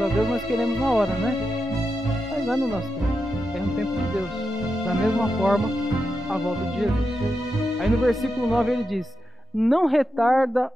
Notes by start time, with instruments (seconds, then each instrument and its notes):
Already playing: french horn section E4, violin section C#5 E5
0.11 double bass section A1, cello section A2, viola section C#4, taiko
0.42 french horn section E4
0.75 double bass section A1, cello section A2, viola section E4
1.04 double bass section A1, cello section A2, french horn section C#4
1.10 viola section C#4
1.40 double bass section A1, cello section A2, viola section A4
1.71 double bass section A1, cello section A2, viola section E4, violin section E5
2.03 double bass section A1, cello section A2, viola section C#4, violin section F5
2.35 french horn section E4, violin section E5
2.68 double bass section A1, cello section A2, french horn section D4, viola section E4, violin section C#5
2.84 french horn section C#4
2.99 double bass section F1, cello section F2, viola section C4, french horn section D4, violin section C5 F5, taiko
3.33 double bass section F1, cello section F2, viola section A4
3.65 double bass section F1, cello section F2, viola section F4
3.96 double bass section F1, cello section F2, viola section C4, taiko
4.30 french horn section A3
4.62 double bass section F1, cello section F2, viola section F4
4.94 double bass section F1, cello section F2, french horn section A3, viola section C4
5.26 double bass section F1, cello section F2, viola section A4
5.59 double bass section F1, cello section F2, french horn section D4, viola section F4
5.91 double bass section F1, cello section F2, viola section C4
6.25 french horn section D4
6.56 double bass section F1, cello section F2, french horn section C4, viola section F4
6.72 french horn section A#3
6.87 double bass section G#1, cello section G#2, viola section B3, french horn section B3, violin section B4 D#5, taiko
7.20 double bass section G#1, cello section G#2, viola section G#4
7.53 double bass section G#1, cello section G#2, viola section D#4, french horn section D#4
7.85 double bass section G#1, cello section G#2, viola section B3, taiko
8.18 french horn section B3
8.50 double bass section G#1, cello section G#2, viola section D#4
10.13 french horn section C#4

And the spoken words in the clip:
a Deus, nós queremos na hora, né? Mas não é no nosso tempo. É no tempo de Deus. Da mesma forma, a volta de Jesus. Aí no versículo 9 ele diz: não retarda